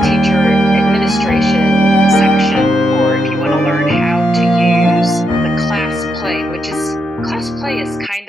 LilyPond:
<<
  \new Staff \with { instrumentName = "Violin" } { \time 6/8 \key ees \major \tempo 4. = 44 g''4~ g''16 aes''16 g''4. | c''4 d''8 f''4. | ees''4. r4. | }
  \new Staff \with { instrumentName = "Grand piano" } { \time 6/8 \key ees \major ees,8 bes8 <g' bes'>8 ees,8 des'8 <ees' bes'>8 | aes,8 c'8 <ees' aes'>8 bes,8 bes8 <d' f'>8 | ees,8 bes8 <ees' g'>8 <ees' g'>8 bes,8 <ees' g'>8 | }
  \new Staff \with { instrumentName = "Cello" } { \clef bass \time 6/8 \key ees \major g4~ g16 aes16 g4. | c4 d8 f4. | ees4. r4. | }
>>